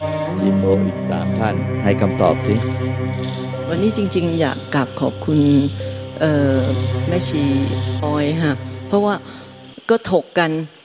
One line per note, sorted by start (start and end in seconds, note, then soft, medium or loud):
0.00 5.82 C2 medium
0.00 5.83 G2 medium
0.00 0.35 D#3 medium
0.34 0.87 G3 medium
0.86 4.08 C3 medium
3.53 5.79 C5 soft
5.80 9.14 C2 medium
5.80 9.14 G2 medium
5.80 9.10 C5 soft
5.85 9.15 C3 medium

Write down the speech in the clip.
ทีโมอีกสามท่าน ให้คำตอบสิวันนี้จริง ๆ อยากกราบขอบคุณแม่ชีออยฮะเพราะว่าก็ถกกัน